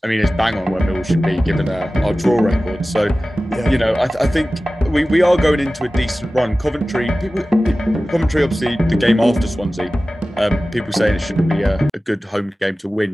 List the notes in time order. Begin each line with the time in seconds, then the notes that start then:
0.23 bombo low, cowbell, djembe slap, djembe tone, low conga, djembe bass
0.52 cowbell, djembe slap
0.66 F#3, bombo rim
0.79 bombo low, cowbell, high conga, djembe tone, djembe bass
0.95 cowbell
1.09 E3, low conga
1.23 bombo rim, cowbell
1.38 bombo low, djembe slap, djembe tone, djembe bass
1.46 E3
1.53 D3, cowbell
1.66 djembe slap, high conga
1.81 bombo rim, cowbell
1.94 D3, bombo low, cowbell, djembe slap, djembe tone, low conga, djembe bass
2.10 E3
2.24 F#3, cowbell, djembe slap
2.38 A3, bombo rim
2.51 bombo low, cowbell, high conga, djembe tone, djembe bass
2.67 cowbell
2.80 low conga
2.95 bombo rim, cowbell
3.09 bombo low, djembe slap, djembe tone, djembe bass
3.23 cowbell
3.37 djembe slap, high conga
3.52 bombo rim, cowbell
3.66 bombo low, cowbell, djembe slap, djembe tone, low conga, djembe bass
3.95 cowbell, djembe slap
4.10 bombo rim
4.23 bombo low, cowbell, djembe tone, high conga, djembe bass
4.38 cowbell
4.53 low conga
4.66 bombo rim, cowbell
4.81 bombo low, djembe slap, djembe tone, djembe bass
4.95 cowbell
5.10 djembe slap, high conga
5.24 bombo rim, cowbell
5.38 bombo rim, bombo low, cowbell, djembe tone, high conga, djembe bass, low conga
5.66 cowbell, djembe slap
5.81 bombo rim
5.94 bombo rim, bombo low, cowbell, high conga, djembe tone, djembe bass
6.09 cowbell, djembe slap, high conga
6.24 low conga
6.38 bombo rim, cowbell, djembe bass
6.52 bombo low, djembe bass
6.66 cowbell, djembe bass
6.81 bombo rim, djembe slap, high conga
6.94 bombo rim, cowbell, djembe slap
7.08 bombo low, cowbell, djembe slap, djembe tone, djembe bass, low conga
7.37 cowbell, djembe slap
7.52 A3, bombo rim
7.65 bombo low, cowbell, djembe tone, high conga, djembe bass
7.79 cowbell
7.87 A3
7.94 F#3, low conga
8.09 cowbell
8.22 bombo low, djembe slap, djembe tone, djembe bass
8.37 E3, cowbell
8.51 djembe slap, high conga
8.66 bombo rim, cowbell
8.79 E3, bombo low, cowbell, djembe slap, djembe tone, low conga, djembe bass
8.94 F#3
9.08 A3, cowbell, djembe slap
9.22 B3, bombo rim
9.36 bombo low, cowbell, high conga, djembe tone, djembe bass
9.65 low conga
9.79 bombo rim, cowbell
9.94 bombo low, djembe slap, djembe tone, djembe bass
10.08 cowbell
10.22 djembe slap, high conga
10.37 bombo rim, cowbell
10.51 bombo low, cowbell, djembe slap, djembe tone, djembe bass, low conga
10.80 cowbell, djembe slap
10.94 F#3, bombo rim
11.07 bombo low, cowbell, high conga, djembe tone, djembe bass
11.22 cowbell
11.29 F#3
11.36 E3, low conga
11.51 bombo rim, cowbell
11.65 bombo low, djembe slap, djembe tone, djembe bass
11.79 D3, cowbell